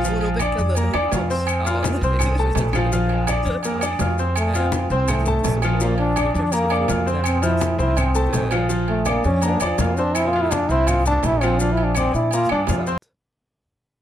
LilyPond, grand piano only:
\new Staff \with { instrumentName = "Grand piano" } { \time 4/4 \key f \major \tempo 4 = 166 <f f' f''>4 <d' d'' d'''>4 <bes bes' bes''>8 <d' d'' d'''>8 <f' f'' f'''>8 <c' c'' c'''>8~ | <c' c'' c'''>8 <f' f'' f'''>4 <c' c'' c'''>4 <a a' a''>4 <f f' f''>8 | <f f' f''>4 <d' d'' d'''>4 <bes bes' bes''>8 <d' d'' d'''>8 <f' f'' f'''>8 <c' c'' c'''>8 | r8 <f' f'' f'''>4 <c' c'' c'''>4 <a a' a''>4 <f f' f''>8 |
<f f' f''>4 <d' d'' d'''>4 <bes bes' bes''>8 <d' d'' d'''>8 <f' f'' f'''>8 <c' c'' c'''>8~ | <c' c'' c'''>8 <f c'' f'''>4 <c' c'' c'''>4 <a a' a''>4 <f f' f''>8 | <f f' f''>4 <d' d'' d'''>4 <bes bes' bes''>8 <d' d'' d'''>8 <f' f'' f'''>8 <c' c'' c'''>8~ | <c' c'' c'''>8 <f' f'' f'''>4 <c' c'' c'''>4 <a a' a''>4 <f f' f''>8 |
<f f' f''>4 <d' d'' d'''>4 <bes bes' bes''>8 <d' d'' d'''>8 <f' f'' f'''>8 <c' c'' c'''>8 | }